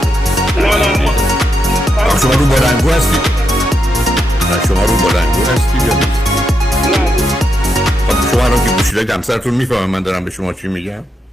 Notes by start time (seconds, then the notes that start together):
Already playing: C#3
0.03 F#3 A#3 C#4 F#4 A#4 A#5, kick, closed hi-hat, shaker
0.14 closed hi-hat, shaker
0.26 F#1, open hi-hat, shaker
0.37 F#1 C#4 F#4 A#4 A#5, closed hi-hat, shaker
0.48 kick, clap, closed hi-hat, shaker
0.60 closed hi-hat, shaker
0.72 C#2 C#4 F#4 D#5 D#6, clap, open hi-hat, shaker
0.83 closed hi-hat, shaker
0.95 kick, closed hi-hat, shaker
1.06 C#4 F#4 A#4 A#5, closed hi-hat, shaker
1.18 F#1, open hi-hat, shaker
1.29 C#4 F#4 A#4 A#5, closed hi-hat, shaker
1.41 kick, clap, closed hi-hat, shaker
1.53 C#4 F#4 A#4 A#5, closed hi-hat, shaker
1.64 F#1, open hi-hat, shaker
1.76 closed hi-hat, shaker
1.87 C#4 D#4 F#4 A#4 D#5 D#6, kick, closed hi-hat, shaker
1.99 closed hi-hat, shaker
2.10 F#1, open hi-hat, shaker
2.22 F#1 C#4 D#4 F#4 A#4 D#5 D#6, closed hi-hat, shaker
2.33 kick, clap, closed hi-hat, shaker
2.45 closed hi-hat, shaker
2.56 C#2 C#4 D#4 F#4 A#4 F#5 F#6, open hi-hat, shaker
2.68 closed hi-hat, shaker
2.79 kick, closed hi-hat, shaker
2.91 C#4 D#4 F#4 A#4 D#5 D#6, closed hi-hat, shaker
3.02 F#1, open hi-hat, shaker
3.14 C#4 D#4 F#4 A#4 D#5 D#6, clap, closed hi-hat, shaker
3.25 kick, clap, closed hi-hat, shaker
3.37 closed hi-hat, shaker
3.49 F#1 C#4 D#4 F#4 A#4 C#5 C#6, open hi-hat, shaker
3.60 closed hi-hat, shaker
3.72 C3 F3 C4 F4 A#4 A#5, kick, closed hi-hat, shaker
3.83 closed hi-hat, shaker
3.95 A#1, open hi-hat, shaker
4.06 A#1 C4 F4 A#4 A#5, closed hi-hat, shaker
4.18 kick, clap, closed hi-hat, shaker
4.29 closed hi-hat, shaker
4.41 F2 C4 F4 D#5 D#6, clap, open hi-hat, shaker
4.53 closed hi-hat, shaker
4.64 kick, closed hi-hat, shaker
4.76 C4 F4 A#4 A#5, closed hi-hat, shaker
4.87 A#1, open hi-hat, shaker
4.99 C4 F4 A#4 A#5, closed hi-hat, shaker
5.10 kick, clap, closed hi-hat, shaker
5.22 C4 F4 A#4 A#5, closed hi-hat, shaker
5.33 A#1, open hi-hat, shaker
5.45 closed hi-hat, shaker
5.56 C#3 G#3 C#4 F4 G#4 G#5, kick, closed hi-hat, shaker
5.68 closed hi-hat, shaker
5.79 C#2, open hi-hat, shaker
5.91 C#2 C#4 F4 G#4 G#5, closed hi-hat, shaker
6.02 kick, clap, closed hi-hat, shaker
6.14 closed hi-hat, shaker
6.26 G#1 C#4 F4 C#5 C#6, open hi-hat, shaker
6.37 closed hi-hat, shaker
6.49 kick, closed hi-hat, shaker
6.60 C#4 F4 G#4 G#5, closed hi-hat, shaker
6.72 C#2, open hi-hat, shaker
6.83 C#4 F4 G#4 G#5, closed hi-hat, shaker
6.95 kick, clap, closed hi-hat, shaker
7.06 C#4 F4 G#4 G#5, closed hi-hat, shaker
7.18 C#2, open hi-hat, shaker
7.30 closed hi-hat, shaker
7.41 F#3 A#3 C#4 F#4 A#4 A#5, kick, closed hi-hat, shaker
7.53 closed hi-hat, shaker
7.64 F#1, open hi-hat, shaker
7.76 F#1 C#4 F#4 A#4 A#5, closed hi-hat, shaker
7.87 kick, clap, closed hi-hat, shaker
7.99 closed hi-hat, shaker
8.10 C#2 C#4 F#4 D#5 D#6, clap, open hi-hat, shaker
8.22 closed hi-hat, shaker
8.33 kick, closed hi-hat, shaker
8.45 C#4 F#4 A#4 A#5, closed hi-hat, shaker
8.56 F#1, open hi-hat, shaker
8.68 C#4 F#4 A#4 A#5, closed hi-hat, shaker
8.79 kick, clap, closed hi-hat, shaker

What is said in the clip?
تو نه نه آخه شما رو بلنگو هستید؟ نه شما رو بلنگو هستید یا نیستید؟ نه نیستید خب شما الان که گوشی دارید همسرتون می‌فهمه من دارم به شما چی میگم؟